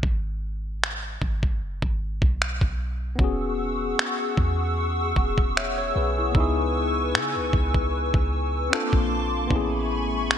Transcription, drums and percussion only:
0.03 kick
0.84 finger snap
1.22 kick
1.43 kick
1.82 kick
2.22 kick
2.42 finger snap
2.61 kick
3.19 kick
3.99 finger snap
4.37 kick
5.16 kick
5.38 kick
5.57 finger snap
6.35 kick
7.15 finger snap
7.53 kick
7.74 kick
8.14 kick
8.73 finger snap
8.93 kick
9.51 kick
10.31 finger snap

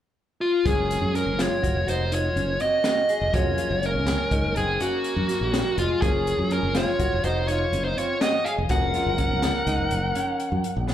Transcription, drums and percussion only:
0.66 kick, closed hi-hat
0.91 snare, closed hi-hat
1.15 snare, closed hi-hat
1.39 snare, closed hi-hat
1.64 kick, closed hi-hat
1.88 closed hi-hat
2.12 closed hi-hat
2.37 closed hi-hat
2.60 closed hi-hat
2.84 snare, closed hi-hat
3.09 closed hi-hat
3.34 kick, closed hi-hat
3.58 closed hi-hat
3.83 closed hi-hat
4.07 snare, closed hi-hat
4.31 kick, closed hi-hat
4.56 closed hi-hat
4.80 closed hi-hat
5.04 closed hi-hat
5.29 snare, closed hi-hat
5.54 snare, closed hi-hat
5.78 closed hi-hat
6.02 kick, closed hi-hat
6.27 closed hi-hat
6.51 closed hi-hat
6.75 snare, closed hi-hat
6.99 kick, closed hi-hat
7.24 closed hi-hat
7.48 closed hi-hat
7.73 closed hi-hat
7.98 closed hi-hat
8.21 snare, closed hi-hat
8.46 closed hi-hat
8.69 kick, closed hi-hat
8.94 snare, closed hi-hat
9.18 kick, closed hi-hat
9.42 snare, closed hi-hat
9.67 snare, closed hi-hat
9.91 closed hi-hat
10.15 closed hi-hat
10.40 closed hi-hat
10.64 closed hi-hat
10.88 snare

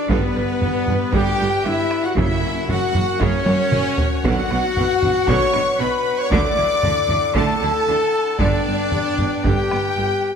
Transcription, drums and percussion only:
0.09 taiko
0.62 taiko low-mid
0.88 taiko low-mid
1.13 taiko
1.91 taiko rim
2.17 taiko
2.69 taiko low-mid
2.95 taiko low-mid
3.21 taiko
3.46 taiko high
3.72 taiko mid
3.98 taiko low
4.25 taiko
4.51 taiko rim
4.77 taiko low-mid
5.03 taiko low-mid
5.28 taiko
5.54 taiko rim
6.31 taiko
6.83 taiko low-mid
7.09 taiko low-mid
7.35 taiko
8.39 taiko
8.92 taiko low-mid
9.18 taiko low-mid
9.45 taiko
9.71 taiko rim

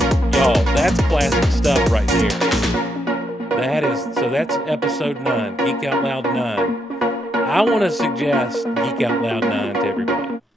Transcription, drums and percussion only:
0.01 closed hi-hat
0.11 kick, closed hi-hat
0.33 closed hi-hat, open hi-hat
0.44 closed hi-hat
0.55 kick, snare, closed hi-hat
0.77 closed hi-hat, open hi-hat
0.88 snare, closed hi-hat
0.99 kick, closed hi-hat
1.10 snare
1.21 closed hi-hat, open hi-hat
1.32 closed hi-hat
1.42 kick, snare, closed hi-hat
1.54 closed hi-hat
1.64 closed hi-hat, open hi-hat
1.76 closed hi-hat
1.86 kick, closed hi-hat, open hi-hat
2.08 open hi-hat
2.19 closed hi-hat
2.30 snare, closed hi-hat
2.41 snare, closed hi-hat
2.52 snare, closed hi-hat, open hi-hat
2.63 snare, closed hi-hat
2.74 crash

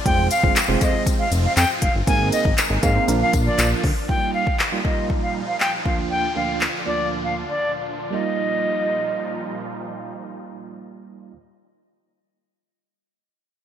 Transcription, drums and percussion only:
0.06 kick, closed hi-hat
0.31 closed hi-hat, tambourine
0.43 kick
0.56 clap, closed hi-hat, tambourine
0.81 kick, closed hi-hat, tambourine
1.06 kick, closed hi-hat, tambourine
1.32 closed hi-hat, tambourine
1.57 clap, closed hi-hat, tambourine
1.82 kick, closed hi-hat
2.07 kick, closed hi-hat, tambourine
2.32 closed hi-hat, tambourine
2.45 kick
2.58 clap, closed hi-hat, tambourine
2.83 kick, closed hi-hat, tambourine
3.08 closed hi-hat, tambourine
3.33 kick, closed hi-hat, tambourine
3.59 clap, closed hi-hat, tambourine
3.84 kick, open hi-hat
4.09 kick
4.47 kick
4.59 clap
4.85 kick
5.10 kick
5.60 clap
5.86 kick
6.61 clap

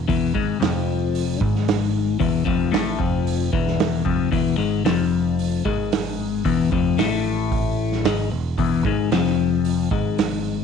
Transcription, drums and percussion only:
0.09 kick, open hi-hat
0.35 kick
0.62 snare, open hi-hat
1.15 open hi-hat
1.41 kick
1.55 snare
1.68 snare, open hi-hat
2.21 kick, open hi-hat
2.47 kick
2.74 snare, open hi-hat
3.00 kick
3.27 open hi-hat
3.53 kick
3.67 snare
3.80 snare, open hi-hat
4.06 kick
4.33 kick, open hi-hat
4.86 snare, open hi-hat
5.39 open hi-hat
5.66 kick
5.92 snare, open hi-hat
6.45 kick, open hi-hat
6.72 kick
6.99 snare, open hi-hat
7.52 kick, open hi-hat
7.92 snare
8.05 snare, open hi-hat
8.58 kick, open hi-hat
8.85 kick
9.12 snare, open hi-hat
9.25 snare
9.65 open hi-hat
9.91 kick
10.18 snare, open hi-hat

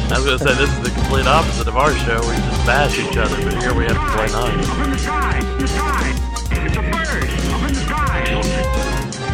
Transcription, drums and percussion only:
0.09 kick, closed hi-hat
0.28 closed hi-hat, high woodblock
0.38 kick, closed hi-hat
0.47 closed hi-hat
0.66 kick, closed hi-hat
0.85 snare, closed hi-hat
0.98 snare
1.04 closed hi-hat
1.11 snare, closed hi-hat, high woodblock
1.23 snare, closed hi-hat
1.33 snare, closed hi-hat
1.38 closed hi-hat
1.42 closed hi-hat, high woodblock
1.49 snare
1.61 kick, closed hi-hat
1.80 closed hi-hat, high woodblock
1.90 kick, closed hi-hat
1.99 closed hi-hat
2.18 closed hi-hat
2.37 snare, closed hi-hat
2.56 kick, closed hi-hat
2.66 closed hi-hat
2.75 closed hi-hat
2.85 closed hi-hat
2.89 closed hi-hat
2.94 closed hi-hat
3.13 kick, closed hi-hat
3.32 closed hi-hat, high woodblock
3.42 kick, closed hi-hat
3.51 closed hi-hat
3.70 kick, closed hi-hat
3.89 snare, closed hi-hat
4.08 snare, closed hi-hat
4.18 closed hi-hat, high woodblock
4.27 closed hi-hat
4.37 closed hi-hat
4.42 closed hi-hat
4.46 closed hi-hat
4.65 kick, closed hi-hat
4.84 closed hi-hat, high woodblock
4.94 kick, closed hi-hat
5.03 closed hi-hat
5.22 closed hi-hat
5.41 snare, closed hi-hat
5.60 kick, closed hi-hat
5.70 closed hi-hat
5.79 closed hi-hat
5.89 closed hi-hat
5.93 closed hi-hat
5.98 closed hi-hat
6.17 kick, closed hi-hat
6.36 closed hi-hat, high woodblock
6.46 kick, closed hi-hat
6.55 closed hi-hat
6.74 kick, closed hi-hat
6.93 snare, closed hi-hat
7.12 snare, closed hi-hat
7.22 closed hi-hat, high woodblock
7.31 closed hi-hat
7.41 closed hi-hat
7.45 closed hi-hat
7.50 closed hi-hat
7.69 kick, closed hi-hat
7.88 closed hi-hat, high woodblock
7.98 kick, closed hi-hat
8.07 closed hi-hat
8.26 closed hi-hat
8.45 snare, closed hi-hat
8.64 kick, closed hi-hat
8.74 closed hi-hat
8.83 closed hi-hat
8.93 closed hi-hat
8.97 closed hi-hat
9.02 closed hi-hat

